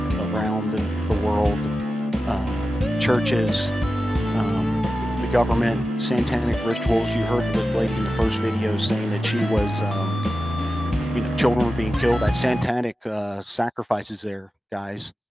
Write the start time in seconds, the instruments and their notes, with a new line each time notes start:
Already playing: lead electric guitar D5
0.10 picked electric bass F2, overdriven electric guitar D3 A3, tonewheel organ C4 E4 F4 A4, kick, ride
0.42 tonewheel organ C4 E4 F4 A4, muted picked electric bass stroke, ride
0.76 picked electric bass E2, overdriven electric guitar D3 B3, tonewheel organ C4 E4 F4 A4, snare, ride
1.10 overdriven electric guitar D3 B3, tonewheel organ C4 E4 F4 A4, kick, ride
1.45 picked electric bass D2, overdriven electric guitar D3 A3, tonewheel organ C4 E4 F4 A4, kick, ride
1.79 tonewheel organ C4 E4 F4 A4, muted picked electric bass stroke, ride
2.13 picked electric bass C2, overdriven electric guitar D3 B3, tonewheel organ C4 E4 F4 A4, snare, ride
2.46 overdriven electric guitar D3 B3, tonewheel organ C4 E4 F4 A4, ride
2.80 picked electric bass A1, overdriven electric guitar D3 A3, tonewheel organ C4 E4 F4 A4, lead electric guitar D5, kick, ride
3.14 tonewheel organ C4 E4 F4 A4, ride
3.29 lead electric guitar C5
3.47 picked electric bass G1, overdriven electric guitar D3 B3, tonewheel organ C4 E4 F4 A4, lead electric guitar D5, snare, ride
3.67 lead electric guitar D5
3.82 overdriven electric guitar D3 B3, tonewheel organ C4 E4 F4 A4, lead electric guitar A4, kick, ride
4.15 picked electric bass A1, overdriven electric guitar D3 A3, tonewheel organ C4 E4 F4 A4, kick, ride
4.49 tonewheel organ C4 E4 F4 A4, ride
4.83 picked electric bass B1, overdriven electric guitar D3 B3, tonewheel organ C4 E4 F4 A4, snare, ride
5.17 overdriven electric guitar D3 B3, tonewheel organ C4 E4 F4 G4, ride
5.51 picked electric bass C2, overdriven electric guitar D3 A3, tonewheel organ C4 E4 F4 A4, kick, ride
5.85 tonewheel organ C4 E4 F4 A4, muted picked electric bass stroke, ride
6.17 picked electric bass D2, overdriven electric guitar D3 B3, tonewheel organ C4 E4 F4, snare, ride
6.22 tonewheel organ A4
6.51 overdriven electric guitar D3 B3, tonewheel organ C4 E4 F4 A4, lead electric guitar D5, muted picked electric bass stroke, kick, ride
6.71 lead electric guitar E5
6.85 picked electric bass A1, overdriven electric guitar A2 E3, tonewheel organ C4 E4 G4, kick, ride
6.90 tonewheel organ B4
7.20 tonewheel organ C4 E4 G4 B4, ride
7.40 lead electric guitar D5
7.53 picked electric bass C2, overdriven electric guitar A2 F#3, tonewheel organ C4 E4, lead electric guitar C5, snare, ride
7.58 tonewheel organ G4 B4
7.87 overdriven electric guitar A2 F#3, tonewheel organ C4 E4 G4 A4, lead electric guitar A4, ride
8.21 picked electric bass G2, overdriven electric guitar A2 E3, tonewheel organ C4 E4 G4 B4, kick, ride
8.56 tonewheel organ C4 E4 G4 B4, ride
8.89 picked electric bass A2, overdriven electric guitar A2 F#3, tonewheel organ C4 E4 G4 B4, snare, ride
9.23 overdriven electric guitar A2 F#3, tonewheel organ C4 E4 G4 B4, lead electric guitar C5, snare
9.39 lead electric guitar E5, snare
9.56 overdriven electric guitar E2 B2, picked electric bass G#2, tonewheel organ D4 F4 G#4 B4, lead electric guitar G#5, kick, ride
9.91 tonewheel organ D4 F4 G#4 B4, lead electric guitar D6, ride
10.23 overdriven electric guitar E2 C#3, picked electric bass E2, tonewheel organ D4 F4 G#4 B4, lead electric guitar D6, snare, ride
10.58 overdriven electric guitar E2 C#3, tonewheel organ D4 F4 G#4 B4, ride
10.92 picked electric bass D2, overdriven electric guitar E2 B2, tonewheel organ D4 F4 G#4 B4, kick, ride
11.26 tonewheel organ D4 F4 G#4 B4, ride
11.59 picked electric bass C2, overdriven electric guitar E2 C#3, tonewheel organ D4 F4 G#4 B4, snare, ride
11.94 overdriven electric guitar E2 C#3, tonewheel organ D4 F4 G#4 B4, lead electric guitar D5, kick, ride
12.12 lead electric guitar E5
12.27 picked electric bass B1, overdriven electric guitar E2 B2, tonewheel organ D4 F4 G#4 B4, lead electric guitar G#5, kick, ride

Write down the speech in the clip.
around the, the world, um, churches, um, the government, satanic rituals. You heard the lady in the first video saying that she was, um, you know, children were being killed. at satanic uh, sacrifices there, guys.